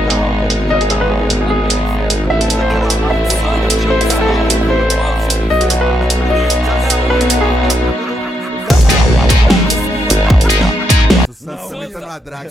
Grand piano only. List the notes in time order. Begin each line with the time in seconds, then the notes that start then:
Already playing: D#5
0.70 D#5
0.81 G#4
0.90 G#4
1.01 B4
1.10 G#4
1.21 G#4
1.41 G#4
1.50 G#4
2.30 E5
2.41 A4
2.50 A4
2.61 C5
2.70 A4
2.81 A4
3.01 A4
3.10 E5
3.90 C5
4.01 E4
4.10 E4
4.21 A4
4.30 E4
4.41 E4
4.61 E4
4.70 C5
5.50 D#5
5.61 F#4
5.70 F#4
5.81 B4
5.90 F#4
6.01 F#4
6.21 F#4
6.30 D#5
7.10 B4
7.21 B3
7.30 B3
7.41 G#4
7.50 B3
7.61 B3
7.81 B3